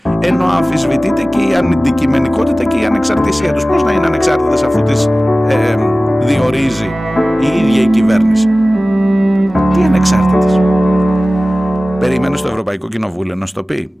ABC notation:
X:1
M:4/4
L:1/8
Q:1/4=76
K:Ador
V:1 name="Grand piano"
(3A,,, C E (3D E C (3E,, C E (3D E C | (3D,, D F (3E F D (3A,, D F (3E F D | A,,,2 [CEA]6 | D,,2 [A,DF]6 |]
V:2 name="Cello" clef=bass
z8 | z8 | E,3 A,3 G,2 | F,6- F, z |]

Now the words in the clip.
ενώ αμφισβητείται και η αντικειμενικότητα και η ανεξαρτησία τους. Πώς να είναι ανεξάρτητες αφού τις ε, ε, διορίζει η ίδια η κυβέρνηση; Τι ανεξάρτητες; Περιμένω στο Ευρωπαϊκό Κοινοβούλιο να στο πει.